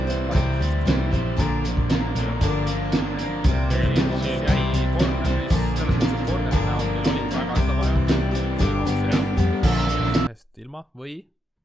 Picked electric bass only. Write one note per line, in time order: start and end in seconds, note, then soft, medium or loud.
0.00 0.31 C2 medium
0.35 0.59 C2 medium
0.61 0.84 D2 medium
0.86 1.10 C2 medium
1.13 1.36 A#1 medium
1.39 1.75 A#1 medium
1.77 2.13 A#1 medium
2.15 2.40 A#1 medium
2.42 3.41 G1 medium
3.45 3.69 C2 medium
3.71 3.83 C2 medium
3.83 4.44 C2 medium
4.48 4.72 C2 medium
4.73 5.22 C2 medium
5.25 5.37 C2 medium
5.51 5.87 A#1 medium
5.89 6.26 A#1 medium
6.28 6.52 A#1 medium
6.53 7.53 G1 medium
7.57 7.81 C2 medium
7.83 7.95 C2 medium
7.96 8.56 C2 medium
8.60 8.84 G1 medium
8.85 9.34 G1 medium
9.37 9.49 F2 medium
9.63 9.99 A#1 medium
10.00 10.27 A#1 medium